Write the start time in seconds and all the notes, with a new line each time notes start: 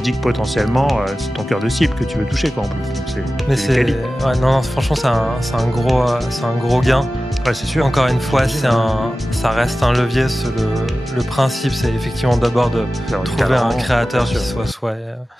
Already playing: C3 E3 G3 B3 E4 G4 E5 G5 B5 G6
0.13 C2, open hi-hat, shaker
0.25 C3 E3 G3 B3
0.29 E4
0.44 open hi-hat, shaker
0.58 C2 G4, open hi-hat, shaker
0.74 C3 E3 G3 B3, shaker
0.78 E4
0.89 finger snap, kick
1.07 open hi-hat, shaker
1.20 C2, open hi-hat, shaker
1.36 C3 E3 G3 B3 E4, open hi-hat, shaker
1.69 C2, open hi-hat, shaker
1.80 C3 E3 G3 B3 E4 B4, kick, open hi-hat, shaker
2.02 shaker
2.14 C2
2.30 C3 E3 G3 B3 E4, kick, open hi-hat, shaker
2.46 finger snap, open hi-hat, shaker
2.62 C2, open hi-hat, shaker
2.74 C3 E3 G3 B3 E4
2.95 open hi-hat, shaker
3.08 C2, open hi-hat, shaker
3.23 C3 E3 G3 B3 E4, shaker
3.39 B4, finger snap, kick
3.57 open hi-hat, shaker
3.70 C2, open hi-hat, shaker
3.86 C3 E3 G3 B3 E4, kick, open hi-hat, shaker
4.03 C5
4.19 A#1, open hi-hat, shaker
4.31 D3 F3 A3 A#3 F4 D5 F5 A5, kick, open hi-hat, shaker
4.52 shaker
4.64 A#1
4.79 D3 F3 A3 A#3, kick, open hi-hat, shaker
4.83 F4
4.96 A#4, finger snap, open hi-hat, shaker
5.13 A#1, open hi-hat, shaker
5.25 D3 F3 A#3
5.29 F4
5.45 open hi-hat, shaker
5.58 A#1 A4, open hi-hat, shaker
5.73 D3 F3 A3 A#3 F4, shaker
5.89 finger snap, kick
6.07 open hi-hat, shaker
6.20 A#1 G4, open hi-hat, shaker
6.36 D3 F3 A3 A#3 F4, open hi-hat, shaker
6.69 A#1, open hi-hat, shaker
6.81 D3 F3 A3 A#3 F4 E5, kick, open hi-hat, shaker
6.85 F4
7.02 shaker
7.14 A#1
7.30 D3 F3 A3 A#3 F4, kick, open hi-hat, shaker
7.45 finger snap, open hi-hat, shaker
7.63 A#1, open hi-hat, shaker
7.75 D3 F3 A3 A#3 F4
7.94 open hi-hat, shaker
8.08 A#1 A4, open hi-hat, shaker
8.24 D3 F3 A3 A#3 F4, open hi-hat, shaker
8.39 E4, finger snap, kick
8.57 open hi-hat, shaker
8.69 A#2 D3 F3 A3 A#3 F4, open hi-hat, shaker
8.88 kick, open hi-hat, shaker
8.99 D3 F3 A3 A#3 F4
9.04 F4
9.19 A1, open hi-hat, shaker
9.31 E3 G3 A3 C4 A4 G5 A5, kick, open hi-hat, shaker
9.35 E4 G4
9.51 shaker
9.64 A1 G4
9.79 E3 G3 A3 C4 G4, kick, open hi-hat, shaker
9.95 G4, finger snap, open hi-hat, shaker
10.13 A1, open hi-hat, shaker
10.24 E3 G3 A3 C4 G4
10.44 open hi-hat, shaker
10.58 A1 G4, open hi-hat, shaker
10.72 E3 G3 A3 C4, shaker
10.77 G4
10.89 finger snap, kick
11.06 open hi-hat, shaker
11.20 A1, open hi-hat, shaker
11.35 E3 G3 A3 C4, open hi-hat, shaker
11.39 G4
11.69 A1, open hi-hat, shaker
11.81 E3 G3 A3 C4 A4, kick, open hi-hat, shaker
11.85 G4
12.01 shaker
12.14 A1
12.30 E3 G3 A3 C4 G4, kick, open hi-hat, shaker
12.45 finger snap, open hi-hat, shaker
12.63 A1, open hi-hat, shaker
12.75 E3 G3 A3 C4 G4
12.94 open hi-hat, shaker
13.08 A1, open hi-hat, shaker
13.23 E3 G3 A3 C4 G4, shaker
13.39 A4, finger snap, kick
13.57 open hi-hat, shaker
13.70 A1, open hi-hat, shaker
13.86 E3 G3 A3 C4 G4, kick, open hi-hat, shaker
14.03 B4
14.19 B1, open hi-hat, shaker
14.31 F3 G3 B3 D4 G4 B4 F5 G5 D6, kick, open hi-hat, shaker
14.51 shaker
14.64 B1